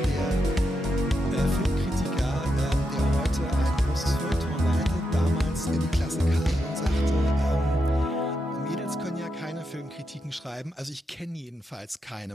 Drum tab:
CC |----------------|----------------|----------------|---x------------|
HH |x-xxx-xxx-xxx-xx|x-xxx-xxx-xxx-xx|x-xxx-xxx-xxx-xx|----------------|
SD |----------------|----------------|----------------|o---------------|
BD |o---o---o---o---|o---o---o---o---|o---o---o---o---|o--o------------|

CC |----------------|
HH |----------------|
SD |----------------|
BD |----------------|